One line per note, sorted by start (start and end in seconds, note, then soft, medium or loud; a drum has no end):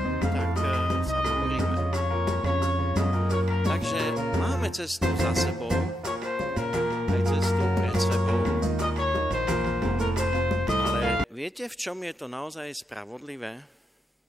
0.00 0.19 C5 medium
0.04 0.20 D#2 medium
0.04 0.32 C3 medium
0.04 0.33 C4 medium
0.04 0.33 D#4 medium
0.04 high conga soft
0.21 1.02 F2 medium
0.21 0.54 F5 medium
0.21 high bongo medium
0.21 low bongo medium
0.21 high conga medium
0.21 high timbale medium
0.21 low timbale medium
0.21 claves medium
0.21 maracas medium
0.38 0.52 A2 medium
0.38 0.53 A3 medium
0.38 0.53 A4 medium
0.38 high bongo soft
0.38 high conga soft
0.38 maracas soft
0.56 0.84 A2 medium
0.56 0.85 A3 medium
0.56 0.85 A4 medium
0.56 1.04 D#5 loud
0.56 high bongo medium
0.56 high conga soft
0.56 maracas medium
0.73 high conga soft
0.73 high timbale medium
0.73 claves medium
0.73 maracas medium
0.90 1.19 C3 medium
0.90 1.19 C4 medium
0.90 1.19 D#4 medium
0.90 high bongo medium
0.90 high conga medium
0.90 high timbale medium
0.90 low timbale medium
0.90 maracas medium
1.06 1.55 C2 medium
1.06 1.56 D#5 loud
1.06 high conga soft
1.06 maracas soft
1.24 1.39 A2 medium
1.24 1.39 A3 medium
1.24 1.39 A4 medium
1.24 high bongo medium
1.24 high conga soft
1.24 high timbale medium
1.24 claves medium
1.24 maracas medium
1.42 1.70 C3 medium
1.42 1.70 C4 medium
1.42 1.70 D#4 medium
1.42 high conga soft
1.58 2.38 F2 medium
1.58 1.95 D#5 medium
1.58 high bongo medium
1.58 low bongo medium
1.58 high conga medium
1.58 high timbale medium
1.58 low timbale medium
1.58 maracas medium
1.76 2.04 C#3 medium
1.76 2.05 C#4 medium
1.76 2.05 F4 medium
1.76 maracas soft
1.93 2.45 C#5 loud
1.93 high bongo medium
1.93 high conga soft
1.93 high timbale medium
1.93 claves medium
1.93 maracas medium
2.10 2.39 A#2 medium
2.10 2.38 A#3 medium
2.10 2.39 A#4 medium
2.10 high bongo soft
2.10 high conga soft
2.27 high bongo medium
2.27 high conga medium
2.27 high timbale medium
2.27 low timbale medium
2.27 maracas medium
2.44 2.92 F2 medium
2.44 2.73 C#3 medium
2.44 2.73 C#4 medium
2.44 2.73 F4 medium
2.44 2.93 C#5 loud
2.44 high bongo soft
2.44 high conga soft
2.44 high timbale medium
2.44 claves medium
2.44 maracas soft
2.62 high bongo medium
2.62 high conga soft
2.62 maracas medium
2.79 3.07 C#3 medium
2.79 3.07 C#4 medium
2.79 3.07 F4 medium
2.79 high conga soft
2.96 3.76 F#2 medium
2.96 3.29 D#5 medium
2.96 high bongo medium
2.96 low bongo medium
2.96 high conga medium
2.96 high timbale medium
2.96 low timbale medium
2.96 claves medium
2.96 maracas medium
3.13 3.27 A#2 medium
3.13 3.27 A#3 medium
3.13 3.28 A#4 medium
3.13 high bongo soft
3.13 maracas soft
3.30 3.59 A#2 medium
3.30 3.59 A#3 medium
3.30 3.59 A#4 medium
3.30 3.40 C#5 medium
3.30 high bongo medium
3.30 high conga soft
3.30 maracas medium
3.48 3.65 A#4 medium
3.48 high conga soft
3.48 high timbale medium
3.48 claves medium
3.65 3.93 C#3 medium
3.65 3.93 C#4 medium
3.65 3.93 F4 medium
3.65 3.74 C#5 medium
3.65 high bongo medium
3.65 high conga medium
3.65 high timbale medium
3.65 low timbale medium
3.65 maracas medium
3.81 4.30 A#2 medium
3.81 4.15 C#5 medium
3.81 high conga soft
3.81 maracas soft
3.99 4.14 A#2 medium
3.99 4.14 A#3 medium
3.99 4.14 A#4 medium
3.99 high bongo medium
3.99 high conga soft
3.99 high timbale medium
3.99 claves medium
3.99 maracas medium
4.16 4.45 C#3 medium
4.16 4.45 C#4 medium
4.16 4.45 F4 medium
4.16 4.54 A#4 medium
4.16 high conga soft
4.16 maracas medium
4.33 4.65 F2 medium
4.33 high bongo medium
4.33 low bongo medium
4.33 high conga medium
4.33 high timbale medium
4.33 low timbale medium
4.33 maracas medium
4.50 4.65 C3 medium
4.50 4.65 C4 medium
4.50 4.65 F4 medium
4.50 4.69 A4 medium
4.50 maracas soft
5.01 5.15 F2 medium
5.01 5.13 A3 medium
5.01 5.13 C4 loud
5.01 5.13 F4 medium
5.01 5.10 C5 loud
5.01 high bongo medium
5.01 low conga medium
5.01 high timbale loud
5.01 claves medium
5.01 maracas medium
5.18 5.32 F2 loud
5.18 5.30 A3 medium
5.18 5.30 C4 medium
5.18 5.30 F4 medium
5.18 5.28 C5 medium
5.18 high bongo medium
5.18 low conga loud
5.18 high timbale medium
5.18 claves medium
5.18 maracas loud
5.35 5.49 F2 loud
5.35 5.47 A3 medium
5.35 5.47 C4 medium
5.35 5.47 F4 medium
5.35 5.45 C5 medium
5.35 high bongo medium
5.35 low conga medium
5.35 high timbale medium
5.35 claves loud
5.35 maracas medium
5.70 5.83 F2 medium
5.70 5.81 A3 medium
5.70 5.81 C4 medium
5.70 5.82 F4 medium
5.70 5.79 C5 medium
5.70 high bongo medium
5.70 low conga loud
5.70 high timbale medium
5.70 claves medium
5.70 maracas loud
6.03 6.32 A#2 medium
6.03 6.32 A#3 medium
6.03 6.32 A#4 medium
6.03 6.15 C#5 medium
6.03 high bongo medium
6.03 high conga soft
6.03 high timbale medium
6.03 maracas medium
6.22 6.59 C5 medium
6.22 high bongo soft
6.22 high conga soft
6.22 high timbale medium
6.22 claves medium
6.22 maracas soft
6.39 6.68 C#3 medium
6.39 6.68 C#4 medium
6.39 6.68 F4 medium
6.39 high bongo medium
6.39 high conga medium
6.39 maracas soft
6.56 7.04 A#2 medium
6.56 7.26 A#4 medium
6.56 high bongo soft
6.56 high conga soft
6.56 high timbale medium
6.56 maracas medium
6.73 7.02 A#2 medium
6.73 7.02 A#3 medium
6.73 7.03 A#4 medium
6.73 high bongo medium
6.73 high conga soft
6.73 low conga medium
6.73 high timbale medium
6.73 claves medium
6.73 maracas medium
6.90 high bongo soft
6.90 high conga soft
6.90 high timbale medium
6.90 maracas soft
7.08 7.88 F#2 medium
7.08 7.22 A#2 medium
7.08 7.22 A#3 medium
7.08 7.23 A#4 medium
7.08 high bongo soft
7.08 low bongo medium
7.08 high conga medium
7.08 high timbale medium
7.08 maracas soft
7.25 7.53 A#2 medium
7.25 7.54 A#3 medium
7.25 7.34 G#4 medium
7.25 7.54 A#4 medium
7.25 high conga soft
7.25 maracas medium
7.42 7.85 A#4 loud
7.42 high bongo medium
7.42 high conga soft
7.42 high timbale medium
7.42 claves medium
7.42 maracas medium
7.60 7.88 C#3 medium
7.60 7.88 C#4 medium
7.60 7.88 F#4 medium
7.60 high bongo soft
7.60 high conga soft
7.60 high timbale medium
7.60 maracas soft
7.77 high bongo medium
7.77 high conga medium
7.77 maracas soft
7.88 7.96 D#5 medium
7.93 8.41 F#2 medium
7.93 8.22 A#2 medium
7.93 8.22 A#3 medium
7.93 8.23 A#4 medium
7.93 8.63 C#5 medium
7.93 high bongo soft
7.93 high conga loud
7.93 high timbale medium
7.93 claves medium
7.93 maracas medium
8.11 high bongo medium
8.11 high conga soft
8.11 maracas medium
8.27 8.56 A#2 medium
8.27 8.56 A#3 medium
8.27 8.56 A#4 medium
8.27 high bongo soft
8.27 high conga soft
8.27 high timbale medium
8.27 maracas soft
8.45 9.25 D#2 medium
8.45 high bongo soft
8.45 low bongo medium
8.45 high conga medium
8.45 high timbale medium
8.45 low timbale medium
8.45 claves medium
8.45 maracas soft
8.62 8.76 D#3 medium
8.62 8.76 D#4 medium
8.62 8.76 F4 medium
8.62 high conga medium
8.62 maracas medium
8.79 9.07 A#2 medium
8.79 9.07 A#3 medium
8.79 9.08 A#4 medium
8.79 8.89 D#5 loud
8.79 high bongo medium
8.79 high conga soft
8.79 high timbale medium
8.79 maracas medium
8.96 9.29 C#5 loud
8.96 high bongo soft
8.96 high conga soft
8.96 high timbale medium
8.96 claves medium
8.96 maracas soft
9.13 9.42 D#3 medium
9.13 9.42 D#4 medium
9.13 9.42 F4 medium
9.13 high bongo medium
9.13 high conga medium
9.13 maracas soft
9.31 9.79 A#1 loud
9.31 9.97 C5 loud
9.31 high bongo soft
9.31 high conga soft
9.31 high timbale medium
9.31 maracas medium
9.47 9.76 A#2 medium
9.47 9.76 A#3 medium
9.47 9.76 A#4 medium
9.47 high bongo medium
9.47 high conga soft
9.47 low conga medium
9.47 high timbale medium
9.47 claves medium
9.47 maracas medium
9.65 high bongo soft
9.65 high conga soft
9.65 low conga medium
9.65 high timbale medium
9.65 maracas soft
9.81 10.62 F1 medium
9.81 9.96 A#2 medium
9.81 9.96 A#3 medium
9.81 9.96 A#4 medium
9.81 high bongo soft
9.81 low bongo medium
9.81 high conga medium
9.81 high timbale medium
9.81 low timbale medium
9.81 maracas soft
9.99 10.27 A2 medium
9.99 10.28 A3 medium
9.99 10.28 A4 medium
9.99 10.08 A#4 medium
9.99 high conga soft
9.99 maracas medium
10.16 10.65 C5 loud
10.16 high bongo medium
10.16 high conga soft
10.16 high timbale medium
10.16 claves medium
10.16 maracas loud
10.33 10.61 C3 medium
10.33 10.61 C4 medium
10.33 10.62 F4 medium
10.33 high bongo soft
10.33 high conga soft
10.33 high timbale medium
10.33 maracas soft
10.51 high bongo medium
10.51 high conga medium
10.51 maracas soft
10.67 11.16 C2 medium
10.67 10.96 A2 medium
10.67 10.96 A3 medium
10.67 10.97 A4 medium
10.67 11.00 D#5 loud
10.67 high bongo soft
10.67 high conga medium
10.67 high timbale medium
10.67 claves medium
10.67 maracas medium
10.85 high bongo medium
10.85 high conga soft
10.85 maracas medium
11.02 11.24 A2 medium
11.02 11.24 A3 medium
11.02 11.24 A4 medium
11.02 11.24 F5 loud
11.02 high bongo soft
11.02 high conga soft
11.02 high timbale medium
11.02 maracas soft
11.19 11.24 A#1 loud
11.19 high bongo soft
11.19 low bongo medium
11.19 high conga medium
11.19 high timbale medium
11.19 low timbale medium
11.19 claves medium
11.19 maracas soft